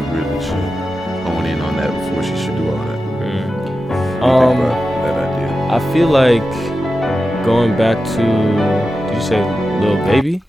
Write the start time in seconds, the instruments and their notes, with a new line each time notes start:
Already playing: grand piano C#2 G#3, cello section C#3, viola section D4, violin section G#4 B4 F5
0.07 viola section G#3
0.20 grand piano D4 B4
0.48 grand piano F#2, cello section F#2, viola section A3 C#4, violin section A4 C#5 F#5
0.78 grand piano A4
1.06 grand piano F#3
1.33 cello section C#2, grand piano C#3
1.62 grand piano F#3
1.92 grand piano C#3
2.20 cello section A2, grand piano F#3
2.47 grand piano A4
2.77 grand piano F#3
3.06 cello section G#2, grand piano C#3
3.35 grand piano F#3
3.49 grand piano B4
3.64 grand piano C#3
3.89 double bass section F#1, grand piano F#2 F#4 A4 C#5, viola section C#4, violin section F#4 A4
4.18 grand piano F#3
4.29 grand piano E5
4.44 grand piano C#4
4.50 grand piano G#5
4.68 viola section D4, violin section A4, grand piano A4 C#5 F#5 A5
4.96 grand piano F#3
5.08 viola section C#4
5.24 grand piano C#3
5.44 viola section C#4, cello section B4, violin section C#5, grand piano G#5
5.49 grand piano F#3, violin section E4
5.76 grand piano C#3
5.87 viola section E4
6.01 grand piano C#4
6.25 cello section A4, grand piano A4, violin section B4
6.55 grand piano F#3
6.62 cello section E4, violin section A4
6.81 grand piano C#3 E5
7.01 double bass section F#1, violin section D4 B4, viola section D4, cello section F#4, grand piano B4 D5 F#5
7.07 grand piano F#2
7.34 grand piano F#3
7.39 viola section C#4, cello section A4
7.57 grand piano D4
7.77 violin section D4 D5, cello section B4
7.81 viola section B3, grand piano B4
8.09 grand piano F#3
8.17 cello section G#4, violin section B4, grand piano E5
8.34 grand piano D3
8.54 viola section D4, violin section F#4 B4, cello section A4, grand piano D5
8.59 grand piano F#3 F#4 B4
8.83 grand piano D3
8.93 violin section B4, cello section B4
9.09 grand piano D4
9.32 viola section C#4, violin section A4, cello section B4, grand piano B4 D5 F#5
9.58 grand piano F#3
9.69 viola section B3, cello section A4
9.84 grand piano D3
10.06 double bass section F#1, grand piano F#2 G#5, viola section C#4, cello section G#4, violin section C#5
10.11 grand piano C#5